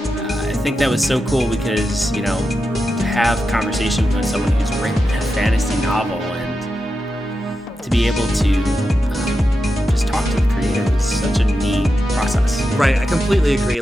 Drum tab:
CC |----------------|----------------|----------------|----------------|
HH |--o---o---o---o-|--o---o---o---o-|--o---o---o---o-|----------------|
SH |xxxxxx-xxx-xxxxx|xxxxxx-xxx-xxxxx|xxxxxx-xxx-xxxxx|----------------|
CL |--x--x--x--x--x-|-x--x--x--x--x--|x--x--x--x--x--x|----------------|
T1 |----------------|----------------|----------------|--------------o-|
T2 |o--o--o-o-----o-|o-----o-o--o--o-|o-o-o-o-o-o-o-o-|---------------o|
BD |----------------|----------------|o---o---o---o---|----------------|

CC |x---------------|----------------|----------------|
HH |--o---o---o---o-|--o---o---o---o-|--o---o---o---o-|
SH |xxxxxx-xxx-xxxxx|xxxxxx-xxx-xxxxx|xxxxxx-xxx-xxxxx|
CL |--x--x--x--x--x-|-x--x--x--x--x--|x--x--x--x--x--x|
T1 |----------------|----------------|----------------|
T2 |----------------|----------------|----------------|
BD |o---o---o---o---|o---o---o---o---|o---o---o---o---|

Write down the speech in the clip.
I think that was so cool because you know to have conversations with someone who's written a fantasy novel and to be able to um, just talk to the creator was such a neat process. Right, I completely agree.